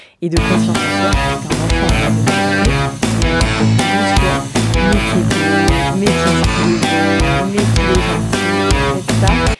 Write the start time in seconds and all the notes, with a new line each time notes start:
0.37 A1 A2, kick, open hi-hat
0.56 A1 A2
0.75 G2 G3, snare, open hi-hat
1.13 C#2 C#3, kick, open hi-hat
1.50 A1 A2, snare, open hi-hat
1.69 E2 E3, kick
1.89 A1 A2, kick, open hi-hat
2.07 A1 A2
2.26 G2 G3, snare, open hi-hat
2.65 C#2 C#3, kick, open hi-hat
3.02 A1 A2, snare, open hi-hat
3.22 E2 E3, kick
3.41 A1 A2, kick, crash
3.59 A1 A2
3.78 G2 G3, snare, open hi-hat
4.16 C#2 C#3, kick, open hi-hat
4.55 A1 A2, snare, open hi-hat
4.74 E2 E3, kick
4.92 A1 A2, kick, open hi-hat
5.11 A1 A2
5.29 G2 G3, snare, open hi-hat
5.68 C#2 C#3, kick, open hi-hat
6.05 E2 E3, snare, open hi-hat
6.26 snare
6.43 A1 A2, kick, crash
6.62 A1 A2
6.82 G2 G3, snare, open hi-hat
7.20 C#2 C#3, kick, open hi-hat
7.58 A1 A2, snare, open hi-hat
7.76 E2 E3, kick
7.95 A1 A2, kick, open hi-hat
8.14 A1 A2
8.32 G2 G3, snare, open hi-hat
8.71 C#2 C#3, kick, open hi-hat
9.09 A1 A2, snare, open hi-hat
9.27 E2 E3, kick
9.46 A1 A2, kick, crash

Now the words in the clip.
et de confiance en soi. Parce qu'un enfant en atelier intergé, il entend peut-être 12 fois «mais t'es beau, mais qu'est-ce qu'il est beau, mais qu'il est gentil». Et en fait, ça,